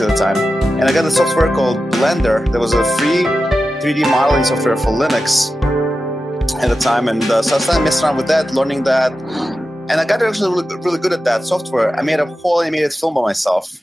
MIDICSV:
0, 0, Header, 1, 4, 480
1, 0, Start_track
1, 0, Key_signature, 0, "major"
1, 0, Tempo, 526316
1, 1284, Time_signature, 4, 2, 24, 8
1, 12524, End_track
2, 0, Start_track
2, 0, Title_t, "Grand piano"
2, 0, Program_c, 0, 0
2, 0, Control_c, 0, 64, 127
2, 0, Note_on_c, 0, 48, 50
2, 0, Note_on_c, 0, 55, 43
2, 0, Note_on_c, 0, 64, 54
2, 0, Note_on_c, 0, 67, 73
2, 0, Note_on_c, 0, 76, 91
2, 80, Note_off_c, 0, 76, 0
2, 80, Note_on_c, 0, 76, 71
2, 86, Note_off_c, 0, 67, 0
2, 86, Note_on_c, 0, 67, 57
2, 306, Note_off_c, 0, 76, 0
2, 308, Note_off_c, 0, 67, 0
2, 320, Note_on_c, 0, 76, 78
2, 328, Note_on_c, 0, 67, 54
2, 558, Note_off_c, 0, 48, 0
2, 558, Note_on_c, 0, 48, 42
2, 564, Note_off_c, 0, 55, 0
2, 564, Note_on_c, 0, 55, 39
2, 567, Note_off_c, 0, 64, 0
2, 567, Note_on_c, 0, 64, 46
2, 768, Note_off_c, 0, 76, 0
2, 773, Note_off_c, 0, 67, 0
2, 777, Note_off_c, 0, 48, 0
2, 780, Note_off_c, 0, 55, 0
2, 782, Note_off_c, 0, 64, 0
2, 1058, Note_on_c, 0, 64, 57
2, 1058, Note_on_c, 0, 72, 73
2, 1278, Note_off_c, 0, 64, 0
2, 1282, Note_on_c, 0, 48, 47
2, 1285, Note_on_c, 0, 55, 43
2, 1291, Note_on_c, 0, 64, 51
2, 2467, Note_off_c, 0, 72, 0
2, 2479, Note_off_c, 0, 64, 0
2, 2481, Note_on_c, 0, 72, 75
2, 2492, Note_on_c, 0, 64, 59
2, 2935, Note_off_c, 0, 64, 0
2, 2961, Note_on_c, 0, 76, 79
2, 2975, Note_on_c, 0, 67, 63
2, 2977, Note_off_c, 0, 72, 0
2, 3166, Note_off_c, 0, 48, 0
2, 3168, Note_off_c, 0, 55, 0
2, 3186, Note_off_c, 0, 76, 0
2, 3193, Note_off_c, 0, 67, 0
2, 3201, Note_on_c, 0, 74, 81
2, 3214, Note_on_c, 0, 67, 67
2, 3215, Control_c, 0, 64, 0
2, 3378, Control_c, 0, 64, 127
2, 3656, Note_off_c, 0, 67, 0
2, 3678, Note_on_c, 0, 81, 84
2, 3693, Note_on_c, 0, 72, 65
2, 3697, Note_off_c, 0, 74, 0
2, 3733, Note_off_c, 0, 81, 0
2, 3746, Note_off_c, 0, 72, 0
2, 3919, Note_on_c, 0, 79, 75
2, 3924, Note_on_c, 0, 50, 43
2, 3929, Note_on_c, 0, 60, 39
2, 3935, Note_on_c, 0, 71, 57
2, 3936, Note_on_c, 0, 62, 51
2, 4243, Note_off_c, 0, 50, 0
2, 4246, Note_off_c, 0, 60, 0
2, 4249, Note_off_c, 0, 62, 0
2, 5125, Note_on_c, 0, 50, 45
2, 5130, Note_on_c, 0, 60, 40
2, 5133, Note_on_c, 0, 62, 47
2, 5341, Note_off_c, 0, 50, 0
2, 5812, Note_off_c, 0, 60, 0
2, 5813, Note_off_c, 0, 62, 0
2, 6525, Note_off_c, 0, 79, 0
2, 6533, Note_off_c, 0, 71, 0
2, 7036, Note_on_c, 0, 55, 60
2, 7050, Note_on_c, 0, 64, 54
2, 7053, Note_on_c, 0, 36, 57
2, 7057, Control_c, 0, 64, 0
2, 7071, Note_on_c, 0, 72, 68
2, 7243, Control_c, 0, 64, 127
2, 11237, Note_off_c, 0, 55, 0
2, 11251, Note_off_c, 0, 64, 0
2, 11254, Note_off_c, 0, 36, 0
2, 11272, Note_off_c, 0, 72, 0
2, 12524, End_track
3, 0, Start_track
3, 0, Title_t, "Pipe organ"
3, 0, Program_c, 1, 19
3, 0, Note_on_c, 1, 52, 56
3, 0, Note_on_c, 1, 60, 54
3, 0, Note_on_c, 1, 67, 64
3, 3171, Note_off_c, 1, 52, 0
3, 3211, Note_on_c, 1, 50, 57
3, 7011, Note_off_c, 1, 50, 0
3, 7012, Note_off_c, 1, 60, 0
3, 7014, Note_off_c, 1, 67, 0
3, 7040, Note_on_c, 1, 52, 46
3, 7041, Note_on_c, 1, 67, 54
3, 7042, Note_on_c, 1, 60, 43
3, 11241, Note_off_c, 1, 52, 0
3, 11242, Note_off_c, 1, 67, 0
3, 11243, Note_off_c, 1, 60, 0
3, 12524, End_track
4, 0, Start_track
4, 0, Title_t, "Drums"
4, 82, Note_on_c, 9, 42, 60
4, 83, Note_on_c, 9, 36, 73
4, 173, Note_off_c, 9, 42, 0
4, 174, Note_off_c, 9, 36, 0
4, 320, Note_on_c, 9, 42, 79
4, 411, Note_off_c, 9, 42, 0
4, 558, Note_on_c, 9, 42, 61
4, 565, Note_on_c, 9, 36, 68
4, 650, Note_off_c, 9, 42, 0
4, 656, Note_off_c, 9, 36, 0
4, 801, Note_on_c, 9, 42, 66
4, 804, Note_on_c, 9, 38, 98
4, 809, Note_on_c, 9, 39, 79
4, 892, Note_off_c, 9, 42, 0
4, 895, Note_off_c, 9, 38, 0
4, 900, Note_off_c, 9, 39, 0
4, 1039, Note_on_c, 9, 42, 64
4, 1130, Note_off_c, 9, 42, 0
4, 1282, Note_on_c, 9, 36, 101
4, 1374, Note_off_c, 9, 36, 0
4, 1760, Note_on_c, 9, 38, 82
4, 1766, Note_on_c, 9, 39, 67
4, 1852, Note_off_c, 9, 38, 0
4, 1857, Note_off_c, 9, 39, 0
4, 2005, Note_on_c, 9, 36, 69
4, 2097, Note_off_c, 9, 36, 0
4, 2247, Note_on_c, 9, 36, 78
4, 2338, Note_off_c, 9, 36, 0
4, 2488, Note_on_c, 9, 36, 68
4, 2580, Note_off_c, 9, 36, 0
4, 2724, Note_on_c, 9, 38, 89
4, 2730, Note_on_c, 9, 39, 76
4, 2815, Note_off_c, 9, 38, 0
4, 2821, Note_off_c, 9, 39, 0
4, 3210, Note_on_c, 9, 36, 94
4, 3301, Note_off_c, 9, 36, 0
4, 3689, Note_on_c, 9, 38, 80
4, 3694, Note_on_c, 9, 39, 66
4, 3780, Note_off_c, 9, 38, 0
4, 3785, Note_off_c, 9, 39, 0
4, 3929, Note_on_c, 9, 36, 66
4, 4020, Note_off_c, 9, 36, 0
4, 4411, Note_on_c, 9, 36, 70
4, 4502, Note_off_c, 9, 36, 0
4, 4650, Note_on_c, 9, 38, 85
4, 4655, Note_on_c, 9, 39, 68
4, 4741, Note_off_c, 9, 38, 0
4, 4746, Note_off_c, 9, 39, 0
4, 5128, Note_on_c, 9, 36, 81
4, 5220, Note_off_c, 9, 36, 0
4, 5847, Note_on_c, 9, 36, 63
4, 5939, Note_off_c, 9, 36, 0
4, 6088, Note_on_c, 9, 36, 69
4, 6088, Note_on_c, 9, 38, 41
4, 6179, Note_off_c, 9, 36, 0
4, 6179, Note_off_c, 9, 38, 0
4, 6209, Note_on_c, 9, 38, 40
4, 6300, Note_off_c, 9, 38, 0
4, 6566, Note_on_c, 9, 38, 60
4, 6658, Note_off_c, 9, 38, 0
4, 6807, Note_on_c, 9, 38, 72
4, 6899, Note_off_c, 9, 38, 0
4, 6928, Note_on_c, 9, 38, 61
4, 7020, Note_off_c, 9, 38, 0
4, 7047, Note_on_c, 9, 51, 63
4, 7048, Note_on_c, 9, 36, 71
4, 7138, Note_off_c, 9, 51, 0
4, 7140, Note_off_c, 9, 36, 0
4, 12524, End_track
0, 0, End_of_file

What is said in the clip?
at the time, mm-hmm. and I got the software called Blender. That was a free 3D modeling software for Linux at the time, and uh, so I started messing around with that, learning that, and I got actually really, really good at that software. I made a whole animated film by myself,